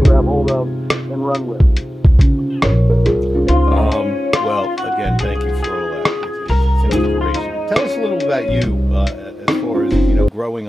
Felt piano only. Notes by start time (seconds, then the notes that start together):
0.00 C3 G#3
0.05 D#4 F4
2.63 A#4 C#5
2.90 A#4
3.06 F4 G#4
3.35 C#4 F4
3.44 G#3 C5
3.50 D#4 F5
6.87 G#3 C5
6.93 D#4 F4
9.48 C4 D#4
9.75 C#4 F4
9.91 C4 D#4
10.19 G#4 C5